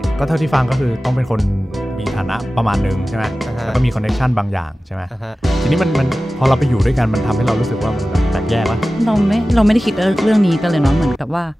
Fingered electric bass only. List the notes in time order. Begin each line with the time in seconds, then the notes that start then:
Already playing: C2
0.54 C2
1.39 G1
1.72 B1
2.06 G1
2.40 B1
2.74 C2
3.25 D2
5.44 E2
5.95 E2
6.12 E3
6.46 E2
6.80 B1
7.13 D2
7.81 D2
8.15 E2
8.65 E2
8.82 E3
9.15 E2
10.85 G1